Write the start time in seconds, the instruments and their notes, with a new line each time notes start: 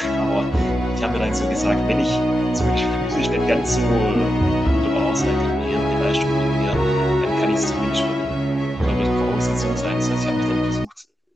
Already playing: viola section C#4, french horn section E4, violin section E5
0.01 double bass section C#2, tuba C#2, cello section C#3, violin section C#5 E5
0.27 violin section C#5 E5
0.53 tuba B1, double bass section B1, cello section B2, viola section F#3, french horn section B3, violin section B4 C#5 F#5, taiko
0.80 violin section C#5 F#5
1.05 double bass section B1, tuba B1, cello section B2, violin section C#5 F#5
1.30 viola section A#3, french horn section C#4, violin section C#5 F#5
1.56 double bass section B1, tuba B1, cello section B2, viola section B3, french horn section D#4, violin section C#5 D#5 F#5
1.81 violin section C#5 F#5
2.07 double bass section B1, tuba B1, cello section B2, violin section C#5 F#5
2.34 violin section C#5 F#5
2.59 tuba B1, double bass section B1, cello section B2, viola section D#4, french horn section F#4, violin section C#5 F#5, taiko
2.88 violin section C#5 F#5
3.10 tuba B1, double bass section B1, cello section B2, viola section E4, french horn section G#4, violin section C#5 F#5 G#5
3.37 violin section C#5 F#5
3.63 double bass section B1, tuba B1, cello section B2, viola section D#4, french horn section F#4, violin section C#5 F#5
3.89 violin section C#5 F#5, taiko high
4.15 tuba B1, double bass section B1, cello section B2, viola section B3, french horn section D#4, violin section C#5 D#5 F#5, taiko high
4.41 violin section C#5 F#5, taiko low
4.66 tuba C#2, double bass section C#2, cello section C#3, viola section C#4, french horn section E4, violin section C#5 E5, taiko
4.94 violin section C#5 E5
5.17 tuba C#2, double bass section C#2, cello section C#3, viola section D#4, french horn section F#4, violin section C#5 E5 F#5
5.45 violin section C#5 E5
5.57 viola section E4, french horn section G#4, violin section G#5
5.69 tuba C#2, double bass section C#2, cello section C#3, violin section C#5 E5
5.96 violin section C#5 E5
6.21 tuba C#2, double bass section C#2, cello section C#3, violin section C#5 E5
6.49 violin section C#5 E5
6.73 tuba C#2, double bass section C#2, cello section C#3, viola section F#4, french horn section A#4, violin section C#5 E5 A#5, taiko
6.99 violin section C#5 E5
7.24 double bass section C#2, tuba C#2, cello section C#3, viola section E4, french horn section G#4, violin section C#5 E5 G#5
7.52 violin section C#5 E5
7.64 viola section D#4, french horn section F#4, violin section F#5
7.76 tuba C#2, double bass section C#2, cello section C#3, viola section C#4, french horn section E4, violin section C#5 E5
8.04 violin section C#5 E5
8.29 double bass section C#2, tuba C#2, cello section C#3, violin section C#5 E5
8.55 violin section C#5 E5
8.80 double bass section B1, tuba B1, cello section B2, viola section F#3, french horn section B3, violin section B4 C#5 D#5, taiko
9.06 violin section C#5 D#5
9.31 tuba B1, double bass section B1, cello section B2, violin section C#5 D#5
9.56 viola section A#3, french horn section C#4, violin section C#5 D#5
9.60 violin section C#5
9.81 tuba B1, double bass section B1, cello section B2, viola section B3, french horn section D#4, violin section C#5 D#5
10.08 violin section C#5 D#5
10.34 tuba B1, double bass section B1, cello section B2, violin section C#5 D#5
10.62 violin section C#5 D#5